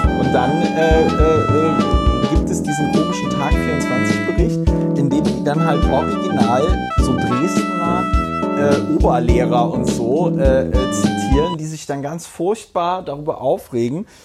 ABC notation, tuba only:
X:1
M:4/4
L:1/16
Q:"Swing 16ths" 1/4=104
K:Emix
V:1 name="Tuba" clef=bass
E,,3 z2 E,,, E,,2 E,,,2 z G,,,3 B,,, z | E,,2 z E,,2 z B,,, z E,,2 z G,,2 z E,2 | E,3 D,,2 E,, E,2 E,,2 E,, G,,3 B,,, z | E,,2 z4 B,,, z E,,2 z G,,2 z E,2 |
E,3 D,,2 E,, E,2 E,,2 E,, G,,3 C,, B,,, |]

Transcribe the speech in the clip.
Und dann äh, äh, äh, gibt es diesen komischen Tag 24 Bericht, in dem die dann halt original so Dresdner äh, Oberlehrer und so äh, äh, zitieren, die sich dann ganz furchtbar darüber aufregen,